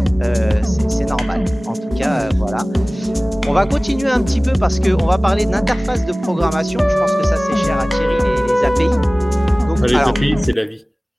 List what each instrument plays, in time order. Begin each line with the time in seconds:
Already playing: sub bass C#2
0.06 handpan F#3, kick, shaker
0.23 djembe slap, djembe tone, shaker
0.35 handpan G#3, shaker
0.50 handpan A3, kick, djembe slap, djembe tone, djembe bass, shaker
0.63 mid tom, shaker
0.79 handpan A3, djembe tone, shaker
0.91 sub bass A1, handpan C#4, shaker
1.07 sub bass F#1, djembe slap, shaker
1.19 handpan A3, finger snap, shaker
1.35 mid tom
1.46 handpan G#3, kick, shaker
1.63 handpan A3, shaker
1.75 shaker
1.91 handpan B3, djembe bass
2.02 handpan C#4, mid tom, shaker
2.19 djembe tone, shaker
2.31 sub bass F#1, handpan F#3, kick, shaker
2.47 djembe slap, djembe tone, shaker
2.59 handpan G#3, shaker
2.75 handpan A3, kick, mid tom, djembe slap, djembe tone, djembe bass, shaker
2.87 shaker
3.03 handpan A3, djembe tone, shaker
3.15 sub bass A1, handpan C#4, shaker
3.31 sub bass F#1, djembe slap, shaker
3.43 handpan A3, finger snap, mid tom, shaker
3.59 djembe tone
3.71 sub bass F#1, handpan G#3, kick, djembe slap, shaker
3.87 handpan A3, djembe tone, djembe bass, shaker
4.00 shaker
4.15 handpan B3, mid tom, djembe bass
4.26 sub bass C#2, handpan C#4, djembe slap, shaker
4.44 shaker
4.55 handpan F#3, kick, shaker
4.71 djembe slap, djembe tone, shaker
4.83 handpan G#3, mid tom, shaker
4.99 handpan A3, kick, djembe slap, djembe tone, djembe bass, shaker
5.12 shaker
5.27 handpan A3, djembe tone, shaker
5.39 sub bass A1, handpan C#4, shaker
5.56 sub bass F#1, mid tom, djembe slap, shaker
5.67 handpan A3, finger snap, shaker
5.84 shaker
5.95 handpan E4, kick, shaker
6.12 handpan F#3, shaker
6.23 mid tom, shaker
6.40 handpan E4, djembe bass
6.51 handpan F#3, shaker
6.68 djembe tone, shaker
6.79 sub bass F#1, muted trumpet D5, kick, mid tom, shaker
6.96 djembe slap, djembe tone, shaker
7.07 handpan G#3, shaker
7.24 kick, djembe slap, djembe tone, djembe bass, shaker
7.35 muted trumpet C#5, shaker
7.52 handpan G#3, mid tom, djembe tone, shaker
7.63 sub bass F#1, handpan C#4, shaker
7.80 sub bass F#1, djembe slap, shaker
7.91 handpan G#3, muted trumpet B4, finger snap, shaker
8.08 djembe tone
8.19 sub bass F#1, handpan G#3, kick, mid tom, djembe slap, shaker
8.36 handpan G#3, djembe tone, djembe bass, shaker
8.48 muted trumpet B4, shaker
8.63 handpan B3, djembe bass
8.76 sub bass C#2, handpan C#4, djembe slap, shaker
8.92 mid tom, shaker
8.97 muted trumpet A4
9.03 handpan F#3, muted trumpet G#4, kick, shaker
9.20 djembe slap, djembe tone, shaker
9.32 handpan G#3, shaker
9.48 handpan G#3, kick, djembe slap, djembe tone, djembe bass, shaker
9.59 mid tom, shaker
9.75 handpan G#3, djembe tone, shaker
9.88 sub bass F#1, handpan C#4, shaker
10.04 sub bass F#1, djembe slap, shaker
10.16 handpan G#3, finger snap, shaker
10.32 mid tom
10.44 handpan G#3, kick, shaker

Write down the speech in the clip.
c'est normal. En tout cas, voilà. On va continuer un petit peu parce qu'on va parler d'interface de programmation. Je pense que ça, c'est cher à Thierry, les, API. Donc, ah, les API, c'est la vie.